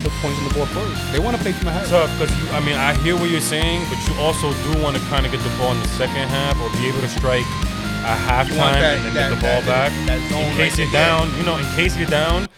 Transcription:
<<
  \new Staff \with { instrumentName = "Lead electric guitar" } { \time 4/4 \key aes \lydian \tempo 4 = 135 c''4 ees''8 ees''8 f''8 g''4 f''8 | f''8 f''4 d''8 ees''4. r8 | bes'4 c''4 d''8 ees''4 d''8 | d''8 d''8.~ d''32 aes'32 bes'8 c''4. r8 |
c''4 ees''8 f''4 g''4 f''8 | f''4 aes''4 bes''8 c'''4 bes''8 | c''8 d''8 ees''4 f''8 g''8 f''4 | }
  \new Staff \with { instrumentName = "Distorted electric guitar" } { \clef bass \time 4/4 \key aes \lydian <aes, ees aes>4 <aes, ees aes>8 <aes, ees aes>8 <f, c f>4 <f, c f>8 <bes, f bes>8 | <bes, f bes>4 <bes, f bes>8 <bes, f bes>8 <ees bes ees'>4 <ees bes ees'>8 <ees bes ees'>8 | <aes, ees aes>4 <aes, ees aes>8 <aes, ees aes>8 <f, c f>4 <f, c f>8 <bes, f bes>8 | <bes, f bes>4 <bes, f bes>8 <bes, f bes>8 <ees bes ees'>4 <ees bes ees'>8 <ees bes ees'>8 |
<aes, ees aes>4 <aes, ees aes>8 <aes, ees aes>8 <f, c f>4 <f, c f>8 <bes, f bes>8 | <bes, f bes>4 <bes, f bes>8 <bes, f bes>8 <ees bes ees'>4 <ees bes ees'>8 <ees bes ees'>8 | <aes, ees aes>4 <aes, ees aes>8 <aes, ees aes>8 <f, c f>4 <f, c f>8 <bes, f bes>8 | }
  \new Staff \with { instrumentName = "Distorted electric guitar" } { \clef bass \time 4/4 \key aes \lydian <aes, ees aes>4 <aes, ees aes>8 <aes, ees aes>8 <f, c f>4 <f, c f>8 <bes, f bes>8 | <bes, f bes>4 <bes, f bes>8 <bes, f bes>8 <ees bes ees'>4 <ees bes ees'>8 <ees bes ees'>8 | <aes, ees aes>4 <aes, ees aes>8 <aes, ees aes>8 <f, c f>4 <f, c f>8 <bes, f bes>8 | <bes, f bes>4 <bes, f bes>8 <bes, f bes>8 <ees bes ees'>4 <ees bes ees'>8 <ees bes ees'>8 |
<aes, ees aes>4 <aes, ees aes>8 <aes, ees aes>8 <f, c f>4 <f, c f>8 <bes, f bes>8 | <bes, f bes>4 <bes, f bes>8 <bes, f bes>8 <ees bes ees'>4 <ees bes ees'>8 <ees bes ees'>8 | <aes, ees aes>4 <aes, ees aes>8 <aes, ees aes>8 <f, c f>4 <f, c f>8 <bes, f bes>8 | }
  \new Staff \with { instrumentName = "Distorted electric guitar" } { \clef bass \time 4/4 \key aes \lydian r1 | r1 | r1 | r1 |
<aes, ees aes>4 <aes, ees aes>8 <aes, ees aes>8 <f, c f>4 <f, c f>8 <bes, f bes>8 | <bes, f bes>4 <bes, f bes>8 <bes, f bes>8 <ees bes ees'>4 <ees bes ees'>8 <ees bes ees'>8 | <aes, ees aes>4 <aes, ees aes>8 <aes, ees aes>8 <f, c f>4 <f, c f>8 <bes, f bes>8 | }
  \new Staff \with { instrumentName = "Picked electric bass" } { \clef bass \time 4/4 \key aes \lydian aes,,8 f,,8 aes,,8 aes,,8 f,,8 f,,8 ees,8 bes,,8 | bes,,8 bes,,8 bes,,8 bes,,8 ees,4 bes,4 | aes,,8 f,,8 aes,,8 e,,8 f,,8 f,,8 a,,8 bes,,8 | bes,,8 bes,,8 bes,,8 f,8 ees,4 bes,4 |
aes,,8 f,,8 aes,,8 aes,,8 f,,8 f,,8 ees,8 bes,,8 | bes,,8 bes,,8 bes,,8 bes,,8 ees,4 g,,4 | aes,,8 f,,8 aes,,8 ees,8 f,,8 f,,8 c,8 bes,,8 | }
  \new DrumStaff \with { instrumentName = "Drums" } \drummode { \time 4/4 <cymc bd>8 hho8 <hho bd sn>8 hho8 hho8 <hho bd>16 sn16 <hho sn>8 <hho bd>8 | hho8 hho8 <hho bd sn>8 hho8 hho8 <hho bd>16 sn16 <hho sn>8 hho8 | <cymc bd>8 hho8 <hho bd sn>8 hho8 hho8 <hho bd>16 sn16 <hho sn>8 <hho bd>8 | hho8 hho8 <hho bd sn>8 hho8 hho8 <hho bd>8 <hho sn>8 hho8 |
<cymc bd>8 hho8 <hho bd sn>8 hho8 hho8 <hho bd>16 sn16 <hho sn>8 <cymc bd>8 | r8 hho8 <hho bd sn>8 hho8 hho8 <hho bd>8 <hho sn>8 hho8 | <cymc bd>8 hho8 <hho bd sn>8 hho8 hho8 <hho bd>8 <hho sn>8 <cymc bd>8 | }
>>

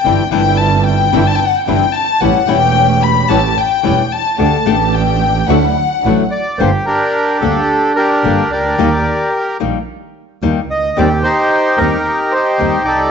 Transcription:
<<
  \new Staff \with { instrumentName = "Violin section" } { \time 4/4 \key d \mixolydian \tempo 4 = 110 g''8 g''8 a''8 g''8~ \tuplet 3/2 { g''8 a''16 g''16 fis''16 g''16 } g''8 a''8 | fis''8 g''4 b''8 a''8 g''4 a''8 | a''4 g''4 fis''4. r8 | \key g \minor r1 |
r1 | r1 | }
  \new Staff \with { instrumentName = "Bandoneon" } { \time 4/4 \key d \mixolydian << { r1 | r1 | r2. r8 d''8 | \key g \minor c''8 bes'4 a'4 bes'4 d''8~ |
d''4 r2 r8 ees''8 | d''8 c''4 bes'4 c''4 d''8 | } \\ { r1 | r1 | r1 | g'8 <d' g'>4 d'4 <d' g'>4 <g' bes'>8~ |
<g' bes'>4. r2 r8 | g'8 <ees' g'>4 <ees' g'>4 <ees' g'>4 <g' a'>8 | } >> }
  \new Staff \with { instrumentName = "String section" } { \time 4/4 \key d \mixolydian <c' d' e'>8 <c' d' e'>4. <c' d' e'>8 r8 <c' d' e'>8 r8 | <a cis' g'>8 <a cis' g'>4. <a cis' g'>8 r8 <a cis' g'>8 r8 | <a d' g'>8 <a d' g'>4. <fis d' e'>8 r8 <fis d' e'>8 r8 | \key g \minor r1 |
r1 | r1 | }
  \new Staff \with { instrumentName = "Nylon-string guitar" } { \time 4/4 \key d \mixolydian <c e g d' e'>8 <c e g d' e'>8 r4 <c e g d' e'>8 r8 <c e g d' e'>8 r8 | <e g cis' e'>8 <e g cis' e'>8 r4 <e g cis' e'>8 r8 <e g cis' e'>8 r8 | <d a d' g'>8 <d a d' g'>8 r4 <d fis a e' fis'>8 r8 <d fis a e' fis'>8 r8 | \key g \minor <d g bes d' g'>8 r4 <d g bes d' g'>8 r4 <d g bes d' g'>8 r8 |
<ees g bes ees' g'>8 r4 <ees g bes ees' g'>8 r4 <ees g bes ees' g'>8 r8 | <ees g c'>8 r4 <ees g c'>8 r4 <ees g c'>8 r8 | }
  \new Staff \with { instrumentName = "Double bass" } { \clef bass \time 4/4 \key d \mixolydian g,,8 g,,4. g,,8 r8 g,,8 r8 | a,,8 e,,4. a,,8 r8 e,,8 r8 | d,8 a,,4. d,8 r8 a,,8 r8 | \key g \minor g,,8 r4 d,8 r4 g,,8 cis,8 |
ees,8 r4 bes,,8 r4 ees,8 cis,8 | ees,8 r4 ees,8 r4 ees,8 c,8 | }
>>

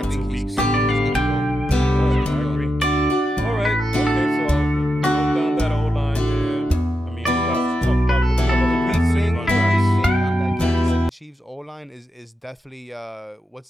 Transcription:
<<
  \new Staff \with { instrumentName = "Clean electric guitar" } { \time 4/4 \key d \mixolydian \tempo 4 = 108 r4 g'16 d''16 f''8 g''2 | r4 d''4. b'16 a'8 a'8.~ | a'4 fis'8 r2 r8 | r4 d''4. b'16 a'8 a'8.~ |
a'4 e'8 r8 g''2 | }
  \new Staff \with { instrumentName = "Steel-string acoustic guitar" } { \time 4/4 \key d \mixolydian << { r4 <d g b g'>4 r4 <d g b g'>4 | r4 <d a d' fis'>8 <d' fis'>8 r4 <d a d' fis'>4 | r4 <d a d' fis'>4 r4 <d a d' fis'>4 | r4 <e g b e'>8 <b e'>8 r4 <e g b e'>4 |
r4 <e g b e'>4 r4 <e g b e'>8 <b e'>8 | } \\ { g,2 d2 | d2 a,2 | d2 a,2 | e,2 b,2 |
e,2 b,2 | } >> }
  \new Staff \with { instrumentName = "Upright bass" } { \clef bass \time 4/4 \key d \mixolydian g,,4 a,,4 b,,4 c,4 | d,2 a,,2 | d,2 a,,2 | e,2 b,,2 |
e,4 g,4 fis,4 e,4 | }
>>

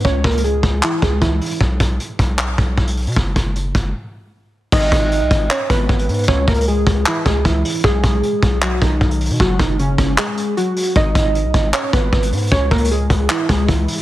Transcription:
<<
  \new Staff \with { instrumentName = "Synth keys" } { \time 4/4 \key gis \minor \tempo 4 = 154 <cis' cis''>8 <ais ais'>8 <gis gis'>4 <e e'>8 <gis gis'>8 <e e'>4 | r1 | r1 | <dis' dis''>2 <cis' cis''>8 <b b'>4. |
<cis' cis''>8 <ais ais'>8 <gis gis'>4 <e e'>8 <gis gis'>8 <e e'>4 | <gis gis'>2 <fis fis'>8 <dis dis'>4. | <fis fis'>8 <dis dis'>8 <cis cis'>4 <gis gis'>4 <fis fis'>4 | <dis' dis''>2 <cis' cis''>8 <b b'>4. |
<cis' cis''>8 <ais ais'>8 <gis gis'>4 <e e'>8 <gis gis'>8 <e e'>4 | }
  \new Staff \with { instrumentName = "808-style bass" } { \clef bass \time 4/4 \key gis \minor cis,8 cis,4 cis,8 r8 cis,8 cis,8 r8 | b,,8 b,,8 r8 b,,4 b,,8 b,,8. b,16 | fis,,8 fis,,4 fis,,8 r2 | gis,,8 gis,,8. b,,16 gis,,8 r8 gis,,8 gis,,8 gis,8 |
cis,8 cis,4 cis,8 r8 cis,8 cis,8 r8 | b,,8 b,,8 r8 b,,4 b,,8 b,,8. b,16 | fis,,8 fis,,4 fis,,8 r2 | gis,,8 gis,,8. b,,16 gis,,8 r8 gis,,8 gis,,8 gis,8 |
cis,8 cis,4 cis,8 r8 cis,8 cis,8 r8 | }
  \new DrumStaff \with { instrumentName = "Drums" } \drummode { \time 4/4 \tuplet 3/2 { <hh bd>16 r16 r16 <hh bd>16 hh16 hh16 } hh8 <hh bd>8 <hc hh>8 <hh bd>8 <hh bd>8 <hh hho>32 hh32 hh32 hh32 | bd8 <hh bd>8 hh8 <hh bd>8 <hc hh>8 <hh bd>8 <hh bd>16 hh16 hh32 hh32 hh32 hh32 | bd8 <hh bd>8 hh8 <hh bd>8 r4 r4 | <cymc bd>8 <hh bd>8 hh8 <hh bd>8 <hc hh>8 <hh bd>8 <hh bd>16 hh16 hh32 hh32 hh32 hh32 |
\tuplet 3/2 { bd16 r16 r16 <hh bd>16 hh16 hh16 } hh8 <hh bd>8 <hc hh>8 <hh bd>8 <hh bd>8 <hh hho>32 hh32 hh32 hh32 | bd8 <hh bd>8 hh8 <hh bd>8 <hc hh>8 <hh bd>8 <hh bd>16 hh16 hh32 hh32 hh32 hh32 | <hh bd>8 <hh bd>8 hh8 <hh bd>8 <hc hh>8 hh8 \tuplet 3/2 { hh16 r16 r16 <hh hho>16 hh16 hh16 } | bd8 <hh bd>8 hh8 <hh bd>8 <hc hh>8 <hh bd>8 <hh bd>16 hh16 hh32 hh32 hh32 hh32 |
\tuplet 3/2 { <hh bd>16 r16 r16 <hh bd>16 hh16 hh16 } hh8 <hh bd>8 <hc hh>8 <hh bd>8 <hh bd>8 <hh hho>32 hh32 hh16 | }
>>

